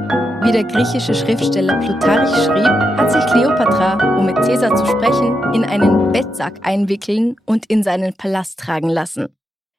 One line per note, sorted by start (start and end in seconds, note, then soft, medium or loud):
0.00 0.10 G#1 medium
0.00 0.44 F5 medium
0.00 0.42 F6 medium
0.10 0.42 F3 soft
0.10 0.42 B3 soft
0.10 0.42 B4 soft
0.10 0.42 G#5 medium
0.10 0.44 G#6 medium
0.42 0.73 F3 soft
0.42 0.74 B3 soft
0.42 0.74 B4 soft
0.42 0.74 F5 medium
0.42 0.75 F6 medium
0.75 1.07 A#1 medium
0.75 1.35 F#5 medium
0.75 1.39 F#6 medium
1.08 1.36 C#3 soft
1.08 1.37 C#4 soft
1.08 1.37 A#4 soft
1.41 1.69 C#3 soft
1.41 1.69 C#4 soft
1.41 1.69 A#4 soft
1.69 2.03 D#2 medium
1.69 2.01 G5 medium
1.69 2.02 G6 medium
2.01 2.33 D#3 soft
2.01 2.33 C#4 soft
2.01 2.34 A#4 medium
2.01 2.18 D#5 medium
2.01 2.19 D#6 medium
2.17 2.34 G5 medium
2.17 2.35 G6 medium
2.33 2.65 D#3 soft
2.33 2.65 C#4 soft
2.33 2.65 A#4 medium
2.33 2.50 F5 medium
2.33 2.51 F6 medium
2.49 2.66 D#5 medium
2.49 2.67 D#6 medium
2.65 2.99 G#1 medium
2.65 2.81 F#5 medium
2.65 2.82 F#6 loud
2.81 2.98 F5 medium
2.81 2.99 F6 medium
2.98 3.31 D#3 soft
2.98 3.32 B3 soft
2.98 3.32 G#4 soft
2.98 3.15 D#5 medium
2.98 3.16 D#6 medium
3.13 3.32 F#5 medium
3.13 3.33 F#6 medium
3.31 3.64 D#3 soft
3.31 3.65 B3 soft
3.31 3.65 G#4 soft
3.31 3.50 F5 medium
3.31 3.50 F6 medium
3.49 3.66 D#5 medium
3.49 3.67 D#6 medium
3.66 4.01 C#2 medium
3.66 3.99 C#5 medium
3.66 4.01 C#6 medium
3.99 4.34 C#3 soft
3.99 4.34 A#3 soft
3.99 4.35 F#4 medium
3.99 4.35 F#5 medium
3.99 4.36 F#6 medium
4.36 4.69 C#3 soft
4.36 4.69 A#3 soft
4.36 4.70 F#4 soft
4.36 4.70 D#5 medium
4.36 4.72 D#6 medium
4.70 5.07 C#2 medium
4.70 4.88 C#5 medium
4.70 4.89 C#6 medium
4.88 5.06 B4 medium
4.88 5.07 B5 medium
5.06 5.42 C#3 soft
5.06 5.42 B3 soft
5.06 5.42 F4 soft
5.06 5.42 C#5 medium
5.06 5.44 C#6 medium
5.43 5.79 C#3 soft
5.43 5.79 B3 soft
5.43 5.80 F4 soft
5.43 5.80 F5 soft
5.43 5.82 F6 medium
5.80 6.01 F#1 medium
5.80 6.01 C#2 medium
5.80 6.01 F#3 medium
5.80 6.01 A#3 medium
5.80 6.02 C#4 medium
5.80 6.02 F#4 medium
5.80 6.00 F#6 medium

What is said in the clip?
Wie der griechische Schriftsteller Plutarch schrieb, hat sich Kleopatra, um mit Caesar zu sprechen, in einen Bettsack einwickeln und in seinen Palast tragen lassen.